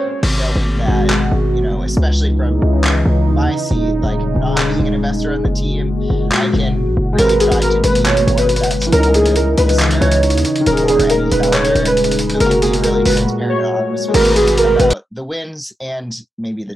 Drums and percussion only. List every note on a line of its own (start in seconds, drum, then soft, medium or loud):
0.23 crash loud
1.10 clap loud
2.84 clap loud
4.58 clap loud
6.32 clap loud
7.18 closed hi-hat medium
7.29 closed hi-hat medium
7.40 closed hi-hat medium
7.52 closed hi-hat medium
7.62 closed hi-hat medium
7.84 closed hi-hat medium
7.95 closed hi-hat medium
8.05 clap loud
8.05 closed hi-hat medium
8.17 closed hi-hat medium
8.28 closed hi-hat soft
8.38 closed hi-hat medium
8.49 closed hi-hat medium
8.56 closed hi-hat medium
8.63 closed hi-hat medium
8.71 closed hi-hat medium
8.82 closed hi-hat soft
8.92 closed hi-hat medium
9.03 closed hi-hat medium
9.14 closed hi-hat medium
9.26 closed hi-hat medium
9.36 closed hi-hat medium
9.58 closed hi-hat medium
9.69 closed hi-hat medium
9.79 clap loud
9.79 closed hi-hat medium
9.91 closed hi-hat medium
10.02 closed hi-hat soft
10.12 closed hi-hat medium
10.23 closed hi-hat medium
10.30 closed hi-hat medium
10.38 closed hi-hat medium
10.45 closed hi-hat medium
10.56 closed hi-hat soft
10.66 closed hi-hat medium
10.77 closed hi-hat medium
10.88 closed hi-hat medium
11.00 closed hi-hat medium
11.10 closed hi-hat medium
11.32 closed hi-hat medium
11.43 closed hi-hat medium
11.53 clap loud
11.53 closed hi-hat medium
11.65 closed hi-hat medium
11.76 closed hi-hat soft
11.85 closed hi-hat medium
11.97 closed hi-hat medium
12.04 closed hi-hat medium
12.11 closed hi-hat medium
12.19 closed hi-hat medium
12.30 closed hi-hat soft
12.40 closed hi-hat medium
12.51 closed hi-hat medium
12.62 closed hi-hat medium
12.74 closed hi-hat medium
12.84 closed hi-hat medium
13.06 open hi-hat medium
13.17 closed hi-hat medium
14.14 closed hi-hat medium
14.14 crash loud
14.25 closed hi-hat medium
14.36 closed hi-hat medium
14.47 closed hi-hat medium
14.58 closed hi-hat medium
14.80 closed hi-hat medium